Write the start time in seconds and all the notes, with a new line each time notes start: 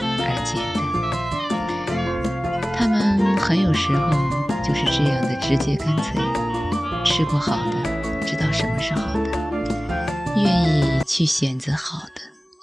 Already playing: A3 A4 C5
0.00 C2 C3 F3 A3 C4 F4 A5, high conga, maracas
0.18 F3 A3 C4 F4 F5 A#5, low bongo, maracas
0.37 A#1 D3 A#3 D4 F4, high bongo, high conga, maracas
0.55 A#3 D4 F4 D5 D6, high bongo, high conga, maracas
0.66 F2
0.74 D3 A#3 D4 F4 D6, high bongo, high conga, maracas
0.93 A#1 F3 F4 F5, high bongo, high conga, maracas
1.12 C6, muted nylon-string guitar stroke, high bongo, high conga, low conga, maracas
1.31 G1 D4 D5 D6, high bongo, high conga, low conga, maracas
1.50 D3 F3 A#3 D4 F4 F5 A#5, high bongo, low bongo, high conga, maracas
1.60 F#1
1.68 A#3 D4 F4, maracas
1.87 F1 C3 F3 A3 C4 F4 F5, high bongo, high conga, maracas
2.05 F3 A3 C4 F4 C5 C6, high bongo, high conga
2.15 C2
2.24 F3 A3 C4 F4, high bongo, high conga, maracas
2.43 F1 F3 F4 F5, high bongo, high conga, maracas
2.62 A3 A4 A5, muted nylon-string guitar stroke, high bongo, high conga, maracas
2.81 D2 F4 F5 F6, high bongo, high conga, maracas
2.99 F3 A3 C4 F4 A5, high bongo, low bongo, high conga, maracas
3.09 F2
3.18 F3 A3 A#3 C4 F4 A#4 A#5, high conga, maracas
3.37 A#1 D3 A#3 D4 F4, high bongo, high conga, maracas
3.55 A#3 D4 F4 D5 D6, high bongo, high conga
3.65 F2
3.74 D3 A#3 D4 F4 D6, high bongo, high conga, maracas
3.93 A#1 F3 F4 F5, high bongo, high conga, maracas
4.11 C6, muted nylon-string guitar stroke, high bongo, high conga, low conga, maracas
4.30 G1 D4 D5 D6, high bongo, high conga, low conga, maracas
4.49 D3 F3 A#3 D4 F4 F5 A#5, high bongo, low bongo, high conga, maracas
4.58 A#1
4.68 A#3 D4 F4, high conga, maracas
4.86 C2 C3 E3 G3 C4 E4 E5 G5, high bongo, high conga, maracas
5.04 E3 G3 C4 E4 C5 C6, high bongo, high conga, maracas
5.14 G2
5.23 E3 G3 C4 E4, high bongo, high conga, maracas
5.42 C2 E3 E4 E5, high bongo, high conga, maracas
5.60 G3 G4 G5, muted nylon-string guitar stroke, low bongo, high conga, maracas
5.79 A1 E4 E5 E6, high conga, maracas
5.97 E3 G3 C4 E4 A5, low bongo, high conga, maracas
6.07 C2
6.16 E3 G3 A#3 C4 E4 A#4 A#5, low bongo, high conga, maracas
6.35 A#1 D3 A#3 D4 F4, high bongo, high conga, maracas
6.53 A#3 D4 F4 D5 D6, high bongo, high conga, maracas
6.63 F2
6.72 D3 A#3 D4 F4 D6, high bongo, high conga, maracas
6.91 A#1 F3 F4 F5, high bongo, high conga, maracas
7.09 C6, muted nylon-string guitar stroke, high bongo, high conga, low conga, maracas
7.28 G1 D4 D5 D6, high bongo, high conga, maracas
7.46 D3 F3 A#3 D4 F4 F5 A#5, high bongo, low bongo, high conga, maracas
7.57 A#1
7.65 A#3 D4 F4, high conga, maracas
7.84 A1 E3 A3 C#4 E4 E5, high bongo, high conga, maracas
8.02 A3 C#4 E4 C#5 C#6, high bongo, high conga, maracas
8.12 E2
8.21 E3 A3 C#4 E4, high bongo, high conga, maracas
8.40 A1 E3 E4 E5, high bongo, high conga, maracas
8.59 A3 A4 A5, muted nylon-string guitar stroke, high bongo, high conga, maracas
8.77 G1 E4 E5 E6, high bongo, high conga, maracas
8.96 E3 A3 C#4 E4 G5, high bongo, low bongo, high conga, maracas
9.05 C#2
9.14 A3 C#4 E4 A4 A5, high conga, maracas
9.33 D2 D3 A3 D4 F4, high bongo, high conga, maracas
9.51 A3 D4 F4 D5 F5 D6, high bongo, high conga
9.61 A1
9.70 D3 A3 D4 F4, high bongo, high conga, maracas
9.89 D2 F3 F4 F5 G5, high bongo, high conga, maracas
10.07 A5, muted nylon-string guitar stroke, high bongo, high conga, low conga, maracas
10.26 C2 D4 D5 D6, high bongo, high conga, low conga, maracas
10.44 D3 F3 A3 D4 F4 F5, high bongo, low bongo, high conga, maracas
10.54 D2
10.62 A3 D4 F4 E5, maracas
10.81 C2 C3 E3 G3 C4 E4 E5, high bongo, high conga, maracas
10.99 C4 E4, high bongo, high conga, maracas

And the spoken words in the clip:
而简单。他们很有时候就是这样的直接干脆，吃过好的，知道什么是好的，愿意去选择好的，